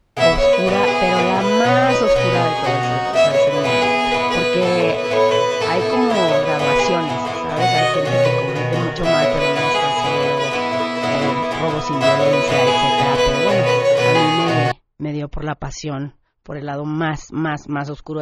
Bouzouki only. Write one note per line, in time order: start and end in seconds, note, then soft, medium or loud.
0.17 0.32 G#2 medium
0.17 0.33 E3 medium
0.17 0.34 B3 medium
0.17 0.34 E4 medium
0.33 0.41 G#2 soft
0.33 0.42 E3 medium
0.33 0.42 B3 medium
0.33 0.41 E4 medium
0.42 0.59 E3 soft
0.42 0.58 B3 soft
0.42 0.57 E4 soft
0.58 0.66 E3 soft
0.58 0.66 B3 soft
0.58 0.66 E4 soft
0.66 0.83 G#2 medium
0.66 0.84 E3 medium
0.66 0.84 B3 medium
0.66 0.85 E4 medium
0.84 0.92 G#2 medium
0.84 0.92 E3 medium
0.84 0.91 B3 medium
0.84 0.90 E4 medium
0.91 1.08 E3 soft
0.91 1.07 B3 soft
0.91 1.07 E4 soft
1.08 1.15 E3 soft
1.08 1.15 B3 soft
1.08 1.15 E4 soft
1.15 1.33 G#2 medium
1.15 1.33 E3 medium
1.15 1.33 B3 medium
1.15 1.34 E4 medium
1.34 1.41 G#2 soft
1.34 1.42 E3 medium
1.34 1.41 B3 medium
1.34 1.40 E4 medium
1.41 1.57 E3 soft
1.41 1.56 B3 soft
1.41 1.55 E4 soft
1.56 1.64 E3 soft
1.56 1.65 B3 soft
1.56 1.64 E4 soft
1.64 1.80 B2 medium
1.64 1.81 F#3 medium
1.64 1.82 C#4 medium
1.64 1.83 D#4 medium
1.82 1.90 B2 soft
1.82 1.91 F#3 medium
1.82 1.91 C#4 medium
1.82 1.91 D#4 soft
1.92 2.08 F#3 soft
1.92 2.08 C#4 soft
1.92 2.07 D#4 soft
2.09 2.15 F#3 soft
2.09 2.15 C#4 soft
2.09 2.15 D#4 soft
2.14 2.31 B2 medium
2.14 2.32 F#3 medium
2.14 2.33 C#4 medium
2.14 2.33 D#4 medium
2.33 2.40 B2 soft
2.33 2.41 F#3 medium
2.33 2.39 C#4 medium
2.33 2.38 D#4 medium
2.39 2.57 F#3 soft
2.39 2.56 C#4 soft
2.39 2.54 D#4 soft
2.55 2.63 F#3 soft
2.55 2.63 C#4 soft
2.55 2.64 D#4 soft
2.64 2.80 B2 medium
2.64 2.82 F#3 medium
2.64 2.82 C#4 medium
2.64 2.83 D#4 medium
2.82 2.90 B2 soft
2.82 2.90 F#3 medium
2.82 2.90 C#4 medium
2.82 2.88 D#4 medium
2.90 3.07 F#3 soft
2.90 3.06 C#4 soft
2.90 3.04 D#4 soft
3.05 3.14 F#3 soft
3.05 3.14 C#4 soft
3.05 3.13 D#4 soft
3.13 3.31 G#2 medium
3.13 3.31 E3 medium
3.13 3.32 B3 medium
3.13 3.32 E4 medium
3.34 3.40 G#2 soft
3.34 3.40 E3 medium
3.34 3.39 B3 medium
3.34 3.38 E4 medium
3.39 3.56 E3 soft
3.39 3.56 B3 soft
3.39 3.54 E4 soft
3.56 3.63 E3 soft
3.56 3.64 B3 soft
3.56 3.63 E4 soft
3.63 3.80 G#2 medium
3.63 3.80 E3 medium
3.63 3.81 B3 medium
3.63 3.82 E4 medium
3.81 3.89 G#2 soft
3.81 3.89 E3 medium
3.81 3.89 B3 medium
3.81 3.87 E4 medium
3.89 4.04 E3 soft
3.89 4.03 B3 soft
3.89 4.03 E4 soft
4.04 4.13 E3 soft
4.04 4.12 B3 soft
4.04 4.12 E4 soft
4.13 4.29 G#2 medium
4.13 4.31 E3 medium
4.13 4.31 B3 medium
4.13 4.31 E4 medium
4.31 4.38 G#2 medium
4.31 4.39 E3 soft
4.31 4.39 B3 medium
4.31 4.38 E4 medium
4.39 4.56 E3 soft
4.39 4.55 B3 soft
4.39 4.53 E4 soft
4.54 4.61 E3 soft
4.54 4.61 B3 soft
4.54 4.62 E4 soft
4.62 4.78 A2 medium
4.62 4.79 E3 medium
4.62 4.80 B3 medium
4.62 4.80 E4 medium
4.79 4.87 A2 soft
4.79 4.88 E3 medium
4.79 4.88 B3 medium
4.79 4.86 E4 medium
4.88 5.05 E3 soft
4.88 5.04 B3 soft
4.88 5.03 E4 soft
5.04 5.10 E3 soft
5.04 5.10 B3 soft
5.04 5.11 E4 medium
5.10 5.27 A2 medium
5.10 5.28 E3 medium
5.10 5.29 B3 medium
5.10 5.29 E4 medium
5.28 5.37 A2 medium
5.28 5.36 E3 medium
5.28 5.35 B3 medium
5.28 5.34 E4 medium
5.35 5.52 E3 soft
5.35 5.51 B3 soft
5.35 5.49 E4 soft
5.51 5.59 E3 soft
5.51 5.60 B3 soft
5.51 5.60 E4 soft
5.60 5.77 A2 medium
5.60 5.78 E3 medium
5.60 5.79 B3 medium
5.60 5.79 E4 medium
5.78 5.86 A2 soft
5.78 5.86 E3 soft
5.78 5.84 B3 medium
5.78 5.83 E4 medium
5.84 6.02 E3 soft
5.84 6.01 B3 soft
5.84 6.00 E4 soft
6.01 6.09 E3 soft
6.01 6.09 B3 soft
6.01 6.10 E4 soft
6.09 6.25 G#2 medium
6.09 6.26 E3 medium
6.09 6.27 B3 medium
6.09 6.27 E4 medium
6.26 6.35 G#2 medium
6.26 6.36 E3 medium
6.26 6.35 B3 medium
6.26 6.33 E4 medium
6.34 6.52 E3 soft
6.34 6.51 B3 soft
6.34 6.50 E4 soft
6.51 6.58 E3 soft
6.51 6.58 B3 soft
6.51 6.59 E4 soft
6.59 6.75 G#2 medium
6.59 6.76 E3 medium
6.59 6.77 B3 medium
6.59 6.77 E4 medium
6.76 6.85 G#2 soft
6.76 6.85 E3 medium
6.76 6.84 B3 medium
6.76 6.83 E4 medium
6.84 7.02 E3 soft
6.84 7.01 B3 soft
6.84 6.99 E4 soft
7.01 7.08 E3 soft
7.01 7.08 B3 soft
7.01 7.09 E4 soft
7.08 7.24 G#2 medium
7.08 7.25 E3 medium
7.08 7.26 B3 medium
7.08 7.26 E4 medium
7.25 7.34 G#2 medium
7.25 7.34 E3 medium
7.25 7.33 B3 medium
7.25 7.32 E4 medium
7.33 7.51 E3 soft
7.33 7.49 B3 medium
7.33 7.48 E4 soft
7.49 7.56 E3 soft
7.49 7.57 B3 soft
7.49 7.58 E4 soft
7.56 7.71 B2 medium
7.56 7.73 D#3 medium
7.56 7.74 C#4 medium
7.56 7.74 F#4 medium
7.73 7.82 B2 medium
7.73 7.82 D#3 medium
7.73 7.81 C#4 soft
7.73 7.79 F#4 medium
7.80 7.99 D#3 soft
7.80 7.98 C#4 soft
7.80 7.97 F#4 soft
7.98 8.05 D#3 soft
7.98 8.06 C#4 soft
7.98 8.06 F#4 soft
8.05 8.22 B2 medium
8.05 8.23 D#3 medium
8.05 8.24 C#4 medium
8.05 8.24 F#4 medium
8.23 8.32 B2 medium
8.23 8.33 D#3 medium
8.23 8.32 C#4 medium
8.23 8.30 F#4 medium
8.32 8.48 D#3 soft
8.32 8.48 C#4 soft
8.32 8.46 F#4 soft
8.48 8.55 D#3 soft
8.48 8.55 C#4 soft
8.48 8.55 F#4 soft
8.55 8.71 B2 medium
8.55 8.73 D#3 medium
8.55 8.73 C#4 medium
8.55 8.74 F#4 medium
8.73 8.81 B2 medium
8.73 8.81 D#3 medium
8.73 8.80 C#4 medium
8.73 8.79 F#4 medium
8.80 8.98 D#3 soft
8.80 8.97 C#4 soft
8.80 8.96 F#4 medium
8.97 9.04 D#3 soft
8.97 9.05 C#4 soft
8.97 9.05 F#4 soft
9.03 9.21 G#2 medium
9.03 9.22 E3 medium
9.03 9.23 B3 medium
9.03 9.23 E4 medium
9.22 9.31 G#2 medium
9.22 9.31 E3 medium
9.22 9.29 B3 medium
9.22 9.29 E4 medium
9.30 9.48 E3 soft
9.30 9.46 B3 soft
9.30 9.45 E4 soft
9.46 9.55 E3 soft
9.46 9.55 B3 soft
9.46 9.55 E4 soft
9.55 9.71 G#2 medium
9.55 9.72 E3 medium
9.55 9.73 B3 medium
9.55 9.74 E4 medium
9.72 9.80 G#2 medium
9.72 9.81 E3 medium
9.72 9.80 B3 medium
9.72 9.78 E4 medium
9.80 9.97 E3 soft
9.80 9.96 B3 soft
9.80 9.94 E4 soft
9.95 10.03 E3 soft
9.95 10.03 B3 soft
9.95 10.04 E4 medium
10.03 10.19 G#2 medium
10.03 10.21 E3 medium
10.03 10.22 B3 medium
10.03 10.22 E4 medium
10.20 10.29 G#2 medium
10.20 10.28 E3 medium
10.20 10.27 B3 medium
10.20 10.26 E4 medium
10.28 10.44 E3 soft
10.28 10.42 B3 soft
10.28 10.42 E4 soft
10.43 10.52 E3 soft
10.43 10.52 B3 soft
10.43 10.52 E4 soft
10.51 10.70 G#2 medium
10.51 10.71 E3 medium
10.51 10.71 B3 medium
10.51 10.71 E4 medium
10.71 10.79 G#2 medium
10.71 10.79 E3 soft
10.71 10.79 B3 medium
10.71 10.78 E4 medium
10.79 10.96 E3 soft
10.79 10.95 B3 soft
10.79 10.94 E4 medium
10.95 11.01 E3 soft
10.95 11.02 B3 soft
10.95 11.02 E4 medium
11.02 11.18 G#2 medium
11.02 11.19 E3 medium
11.02 11.20 B3 medium
11.02 11.21 E4 medium
11.19 11.28 G#2 medium
11.19 11.28 E3 medium
11.19 11.27 B3 medium
11.19 11.26 E4 medium
11.27 11.43 E3 soft
11.27 11.42 B3 soft
11.27 11.41 E4 soft
11.42 11.50 E3 soft
11.42 11.51 B3 soft
11.42 11.51 E4 soft
11.51 11.67 G#2 medium
11.51 11.68 E3 medium
11.51 11.69 B3 medium
11.51 11.70 E4 medium
11.68 11.77 G#2 medium
11.68 11.77 E3 medium
11.68 11.77 B3 medium
11.68 11.75 E4 medium
11.77 11.93 E3 soft
11.77 11.92 B3 soft
11.77 11.92 E4 soft
11.93 12.00 E3 soft
11.93 12.01 B3 soft
11.93 12.01 E4 soft
12.01 12.17 G#2 medium
12.01 12.18 E3 medium
12.01 12.18 B3 medium
12.01 12.19 E4 medium
12.18 12.26 G#2 soft
12.18 12.27 E3 medium
12.18 12.25 B3 medium
12.18 12.24 E4 medium
12.25 12.42 E3 soft
12.25 12.41 B3 soft
12.25 12.40 E4 soft
12.41 12.47 E3 soft
12.41 12.48 B3 soft
12.41 12.49 E4 medium
12.48 12.64 G#2 medium
12.48 12.66 E3 medium
12.48 12.66 B3 medium
12.48 12.67 E4 medium
12.65 12.74 G#2 medium
12.65 12.75 E3 medium
12.65 12.74 B3 medium
12.65 12.72 E4 medium
12.73 12.91 E3 soft
12.73 12.89 B3 soft
12.73 12.88 E4 soft
12.89 12.97 E3 soft
12.89 12.98 B3 soft
12.89 12.98 E4 soft
12.98 13.12 G#2 medium
12.98 13.13 E3 medium
12.98 13.14 B3 medium
12.98 13.14 E4 medium
13.13 13.23 G#2 medium
13.13 13.23 E3 medium
13.13 13.24 B3 medium
13.13 13.23 E4 medium
13.24 13.41 E3 soft
13.24 13.40 B3 soft
13.24 13.39 E4 soft
13.40 13.49 E3 soft
13.40 13.49 B3 soft
13.40 13.48 E4 soft
13.49 13.65 B2 medium
13.49 13.65 D#3 medium
13.49 13.66 C#4 medium
13.49 13.67 F#4 medium
13.66 13.74 B2 soft
13.66 13.74 D#3 medium
13.66 13.74 C#4 medium
13.66 13.73 F#4 soft
13.74 13.90 D#3 soft
13.74 13.90 C#4 soft
13.74 13.89 F#4 soft
13.90 13.96 D#3 soft
13.90 13.96 C#4 soft
13.90 13.97 F#4 medium
13.97 14.13 B2 medium
13.97 14.13 D#3 medium
13.97 14.15 C#4 medium
13.97 14.15 F#4 medium
14.14 14.22 B2 medium
14.14 14.23 D#3 medium
14.14 14.22 C#4 medium
14.14 14.21 F#4 medium
14.22 14.39 D#3 soft
14.22 14.39 C#4 soft
14.22 14.38 F#4 soft
14.39 14.47 D#3 soft
14.39 14.48 C#4 soft
14.39 14.47 F#4 soft
14.48 14.64 B2 medium
14.48 14.65 D#3 medium
14.48 14.65 C#4 medium
14.48 14.65 F#4 medium
14.65 14.72 B2 medium
14.65 14.72 D#3 medium
14.65 14.72 C#4 medium
14.65 14.72 F#4 medium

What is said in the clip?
oscura, pero la más oscura de todo el, o sea, del ser humano, porque hay como graduaciones, ¿sabes? Hay gente que comete mucho mal, pero no es tan severo, eh, robo sin violencia, etcétera. Pero bueno, a mí me, me dio por la pasión, por el lado más, más, más oscuro